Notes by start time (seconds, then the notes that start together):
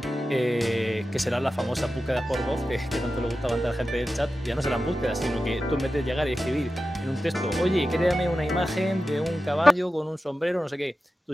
0.03 D3 A3 C4 D4 E4 F#4, kick, ride
0.61 G2, kick, snare, hi-hat pedal, ride
1.19 F#2, kick, ride
1.58 C5, snare
1.76 D2 E5, kick, snare, hi-hat pedal, ride
2.17 A5
2.33 C2 A#3 C4 D4 E4 G4 G5, kick, ride
2.91 A1 A#3 C4 D4 E4 A#4, kick, snare, hi-hat pedal, ride
3.30 ride
3.49 A#1 A#4, kick, ride
3.88 D5
4.06 C2, kick, snare, hi-hat pedal, ride
4.45 ride
4.64 G1 A3 B3 D4 F4 G4 A4, kick, ride
5.04 B4
5.21 A1 D5, kick, snare, hi-hat pedal, ride
5.61 A#3 C4 D4 E4 G4
5.79 C2, kick, ride
6.37 E2 E5, kick, snare, hi-hat pedal, ride
6.76 G5, ride
6.95 G2, kick, ride
7.14 snare
7.34 A3 B3 D4 F4 G4, snare
7.52 E2 D5, kick, snare, hi-hat pedal, ride
7.91 E5, ride
8.10 D2 F#5, kick, ride
8.49 A3 C4 D4 E4 F#4, ride
8.68 A2, kick, snare, hi-hat pedal, ride
9.07 ride
9.26 G2, kick, ride
9.65 G3 B3 D4 F4 A4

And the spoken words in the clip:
eh, que serán las famosas búsquedas por voz que, tanto le gustaba antes a la gente del chat. Ya no serán búsquedas, sino que tú en vez de llegar y escribir en un texto, oye, créame una imagen de un caballo con un sombrero, no sé qué, tú